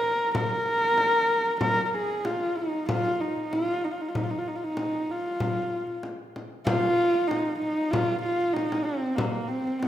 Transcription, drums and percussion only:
0.03 frame drum
0.35 frame drum
0.82 frame drum
0.98 frame drum
1.61 frame drum
1.93 frame drum
2.25 frame drum
2.57 frame drum
2.89 frame drum
3.37 frame drum
3.53 frame drum
4.15 frame drum
4.46 frame drum
4.77 frame drum
5.09 frame drum
5.40 frame drum
5.87 frame drum
6.03 frame drum
6.36 frame drum
6.67 frame drum
7.15 frame drum
7.31 frame drum
7.62 frame drum
7.93 frame drum
8.41 frame drum
8.56 frame drum
8.72 frame drum
9.18 frame drum
9.67 frame drum
9.83 frame drum

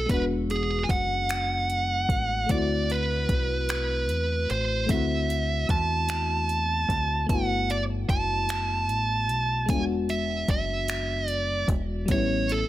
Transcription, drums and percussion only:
0.09 kick, closed hi-hat
0.50 closed hi-hat
0.89 kick, closed hi-hat
1.29 finger snap, closed hi-hat
1.70 closed hi-hat
2.09 kick, closed hi-hat
2.49 kick, closed hi-hat
2.90 closed hi-hat
3.29 kick, closed hi-hat
3.69 finger snap, closed hi-hat
4.09 closed hi-hat
4.50 closed hi-hat
4.89 kick, closed hi-hat
5.30 closed hi-hat
5.69 kick, closed hi-hat
6.09 finger snap, closed hi-hat
6.49 closed hi-hat
6.89 kick, closed hi-hat
7.29 kick, closed hi-hat
7.70 closed hi-hat
8.09 kick, closed hi-hat
8.49 finger snap, closed hi-hat
8.89 closed hi-hat
9.29 closed hi-hat
9.69 kick, closed hi-hat
10.09 closed hi-hat
10.48 kick, closed hi-hat
10.88 finger snap, closed hi-hat
11.28 closed hi-hat
11.68 kick, closed hi-hat
12.08 kick, closed hi-hat
12.49 closed hi-hat

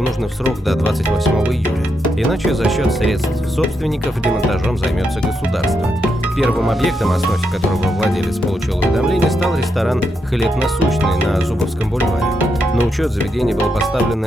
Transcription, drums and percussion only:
0.06 high bongo, high conga, high timbale
0.26 high bongo, high conga
0.46 high bongo, high conga, high timbale, low timbale, claves
0.66 high bongo, high conga
0.86 high bongo, high conga, high timbale
1.05 high bongo, high conga, high timbale, claves
1.26 high bongo, low bongo, high conga, low timbale
1.46 high timbale
1.65 high bongo, high conga, high timbale, claves
1.85 high bongo, high conga, high timbale
2.05 high bongo, high conga, high timbale
2.24 high bongo, high conga, high timbale
2.44 high bongo, high conga, low timbale, claves
2.64 low bongo, low conga, low timbale
2.84 low bongo, low conga, low timbale
3.04 low bongo, low conga, low timbale, claves
3.24 high bongo, high conga, high timbale
3.44 high bongo, high conga
3.64 high bongo, high conga, high timbale, low timbale, claves
3.84 high bongo, high conga
4.03 high bongo, high conga, high timbale
4.23 high bongo, high conga, high timbale, claves
4.43 high bongo, low bongo, high conga, low timbale
4.63 high conga, high timbale
4.83 high bongo, high conga, high timbale, claves
5.03 high bongo, high conga, high timbale
5.23 high bongo, high conga, low timbale
5.43 high conga, high timbale
5.63 high bongo, high conga, low conga, high timbale, claves
5.84 high bongo, high conga, low conga
6.03 high bongo, low bongo, high conga, high timbale, low timbale
6.23 high bongo, high conga, high timbale, claves
6.43 high bongo, high conga, high timbale
6.63 high bongo, high conga
6.83 high bongo, high conga, high timbale, low timbale, claves
7.04 high bongo, high conga
7.23 high bongo, high conga, high timbale
7.43 high bongo, high conga, high timbale, claves
7.63 high bongo, low bongo, high conga, low timbale
7.83 high conga, high timbale
8.03 high bongo, high conga, high timbale, claves
8.23 high bongo, high conga, high timbale
8.43 high bongo, high conga, low timbale
8.62 high conga, high timbale
8.82 high bongo, high conga, low conga, high timbale, claves
9.02 high bongo, high conga
9.22 high bongo, low bongo, high conga, high timbale, low timbale
9.42 high bongo, high conga, high timbale, claves
9.62 high bongo, high conga, high timbale
9.82 high bongo, high conga
10.02 high bongo, high conga, high timbale, low timbale, claves
10.22 high bongo, high conga
10.42 high bongo, high conga, high timbale
10.62 high bongo, high conga, high timbale, claves
10.81 high bongo, low bongo, high conga, low timbale
11.01 high conga, high timbale
11.21 high bongo, high conga, high timbale, claves
11.41 high bongo, high conga, high timbale
11.61 high bongo, high conga, low timbale
11.81 high conga, high timbale
12.00 high bongo, high conga, low conga, high timbale, claves
12.21 high bongo, high conga, low conga
12.41 high bongo, low bongo, high conga, high timbale, low timbale
12.61 high bongo, high conga, high timbale, claves
12.80 high bongo, high conga, high timbale
13.01 high bongo, high conga
13.20 high bongo, high conga, high timbale, low timbale, claves
13.40 high bongo, high conga
13.60 high bongo, high conga, high timbale
13.80 high bongo, high conga, high timbale, claves
14.00 high bongo, low bongo, high conga, low timbale

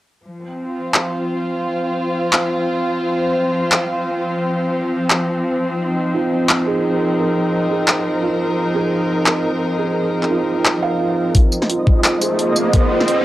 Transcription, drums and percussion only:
0.94 clap
2.33 clap
3.72 clap
5.10 clap
6.49 clap
7.88 clap
9.26 clap
10.23 clap
10.65 clap
11.35 kick, closed hi-hat
11.52 tambourine
11.62 snare
11.70 closed hi-hat
11.87 kick
12.04 clap, closed hi-hat
12.21 closed hi-hat, tambourine
12.39 closed hi-hat
12.56 tambourine
12.73 kick, closed hi-hat
13.00 snare
13.08 closed hi-hat

